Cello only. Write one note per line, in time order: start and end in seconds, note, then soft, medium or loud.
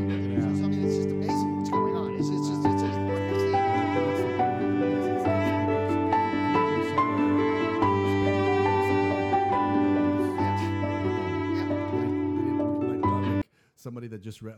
0.00 2.15 G3 medium
2.64 3.10 D4 medium
3.08 4.41 E4 medium
4.40 5.25 D4 medium
5.26 5.67 E4 medium
5.69 6.10 D4 medium
6.11 6.98 E4 medium
6.97 7.39 D4 medium
7.38 7.81 E4 medium
7.81 9.54 G4 loud
9.52 10.38 D4 medium
10.39 12.55 E4 medium
13.02 13.42 D4 medium